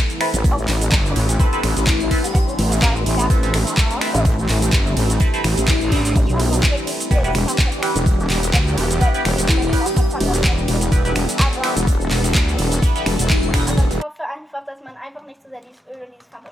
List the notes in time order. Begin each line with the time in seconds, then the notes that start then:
Already playing: E3 A3 B3 D4 E4 G4 C6
0.10 closed hi-hat, shaker
0.20 C4 E4 A4 B4, finger snap, closed hi-hat, open hi-hat, ride
0.34 A1, closed hi-hat, shaker
0.44 kick, closed hi-hat, ride, shaker
0.58 shaker
0.68 A1, clap, closed hi-hat, open hi-hat, ride
0.81 closed hi-hat, shaker
0.91 G1, kick, snare, clap, closed hi-hat, ride, shaker
1.06 snare, shaker
1.16 A1, closed hi-hat, open hi-hat, ride
1.29 closed hi-hat, shaker
1.40 C4 E4 A4 B4, kick, closed hi-hat, ride, shaker
1.53 C4 E4 A4 B4, closed hi-hat, shaker
1.63 A1, finger snap, closed hi-hat, open hi-hat, ride
1.77 A1, snare, closed hi-hat, shaker
1.87 E4, kick, snare, clap, closed hi-hat, ride, shaker
2.00 closed hi-hat, shaker
2.11 C4 E4 A4 B4, kick, closed hi-hat, open hi-hat, ride
2.24 G4, snare, closed hi-hat, shaker
2.35 G4, kick, closed hi-hat, ride, shaker
2.49 shaker
2.59 A1, open hi-hat, ride
2.72 snare, closed hi-hat, shaker
2.82 kick, snare, clap, closed hi-hat, shaker
2.96 shaker
3.06 A1, closed hi-hat, open hi-hat, ride
3.19 closed hi-hat, shaker
3.30 A1 C4 E4 A4 B4, kick, closed hi-hat, ride, shaker
3.43 C4 E4 A4 B4, closed hi-hat, shaker
3.54 A1, finger snap, closed hi-hat, open hi-hat, ride
3.67 snare, closed hi-hat, shaker
3.77 kick, snare, clap, closed hi-hat, ride, shaker
3.91 closed hi-hat, shaker
4.01 C4 E4 A4 B4, finger snap, closed hi-hat, open hi-hat, ride
4.15 A1, closed hi-hat, shaker
4.25 kick, closed hi-hat, ride, shaker
4.39 shaker
4.49 A1, clap, closed hi-hat, open hi-hat, ride
4.62 closed hi-hat, shaker
4.72 G1, kick, snare, clap, closed hi-hat, ride, shaker
4.86 snare, shaker
4.97 A1, closed hi-hat, open hi-hat, ride
5.10 closed hi-hat, shaker
5.20 C4 E4 A4 B4, kick, closed hi-hat, ride, shaker
5.34 C4 E4 A4 B4, closed hi-hat, shaker
5.44 A1, finger snap, closed hi-hat, open hi-hat, ride
5.57 A1, snare, closed hi-hat, shaker
5.68 E4, kick, snare, clap, closed hi-hat, ride, shaker
5.81 closed hi-hat, shaker
5.92 A1 C4 D4 E4 A4 B4, kick, closed hi-hat, open hi-hat, ride
6.05 D4, snare, closed hi-hat, shaker
6.16 A1, kick, closed hi-hat, ride, shaker
6.29 B1, shaker
6.40 open hi-hat, ride
6.53 snare, closed hi-hat, shaker
6.63 kick, snare, clap, closed hi-hat, ride, shaker
6.77 shaker
6.87 closed hi-hat, open hi-hat, ride
7.00 closed hi-hat, shaker
7.11 E1 E3 G3 B3 E4 G4 B4, kick, closed hi-hat, ride, shaker
7.22 B3 E4 G4 B4, closed hi-hat, shaker
7.35 E1, finger snap, closed hi-hat, open hi-hat, ride
7.48 snare, closed hi-hat, shaker
7.58 kick, snare, clap, closed hi-hat, ride, shaker
7.72 closed hi-hat, shaker
7.82 B3 E4 G4 B4, finger snap, closed hi-hat, open hi-hat, ride
7.95 E1, closed hi-hat, shaker
8.06 kick, closed hi-hat, ride, shaker
8.20 shaker
8.30 E1, clap, closed hi-hat, open hi-hat, ride
8.43 closed hi-hat, shaker
8.54 D2, kick, snare, clap, closed hi-hat, ride, shaker
8.67 snare, shaker
8.78 E1, closed hi-hat, open hi-hat, ride
8.91 closed hi-hat, shaker
9.01 B3 E4 G4 B4, kick, closed hi-hat, ride, shaker
9.14 B3 E4 G4 B4, closed hi-hat, shaker
9.25 E1, finger snap, closed hi-hat, open hi-hat, ride
9.38 E1, snare, closed hi-hat, shaker
9.49 E4, kick, snare, clap, closed hi-hat, ride, shaker
9.62 closed hi-hat, shaker
9.73 B3 E4 G4 B4, kick, closed hi-hat, open hi-hat, ride
9.86 G4, snare, closed hi-hat, shaker
9.96 G4, kick, closed hi-hat, ride, shaker
10.10 shaker
10.20 E1, open hi-hat, ride
10.34 snare, closed hi-hat, shaker
10.44 kick, snare, clap, closed hi-hat, ride, shaker
10.58 shaker
10.68 E1, closed hi-hat, open hi-hat, ride
10.81 closed hi-hat, shaker
10.92 E1 B3 E4 G4 A4 B4, kick, closed hi-hat, ride, shaker
11.05 B3 E4 G4 B4, closed hi-hat, shaker
11.15 E1, finger snap, closed hi-hat, open hi-hat, ride
11.29 snare, closed hi-hat, shaker
11.39 kick, snare, clap, closed hi-hat, ride, shaker
11.53 closed hi-hat, shaker
11.63 B3 E4 G4 B4, finger snap, closed hi-hat, open hi-hat, ride
11.76 E1, closed hi-hat, shaker
11.84 A4, kick, ride
11.88 closed hi-hat, shaker
12.01 shaker
12.11 E1, snare, clap, closed hi-hat, open hi-hat, ride
12.24 snare, closed hi-hat, shaker
12.34 D2, kick, snare, clap, closed hi-hat, ride, shaker
12.48 snare, shaker
12.58 E1, closed hi-hat, open hi-hat, ride
12.72 closed hi-hat, shaker
12.82 B3 E4 G4 B4, kick, closed hi-hat, ride, shaker
12.96 B3 E4 G4 B4, closed hi-hat, shaker
13.06 E1, finger snap, closed hi-hat, open hi-hat, ride
13.19 E1, snare, closed hi-hat, shaker
13.30 E4, kick, snare, clap, closed hi-hat, ride, shaker
13.43 closed hi-hat, shaker
13.54 E1 B3 D4 E4 G4 B4, finger snap, kick, snare, closed hi-hat, open hi-hat, ride
13.67 D4, snare, closed hi-hat, shaker
13.78 E1, kick, snare, closed hi-hat, ride, shaker
13.91 E1, snare, closed hi-hat, shaker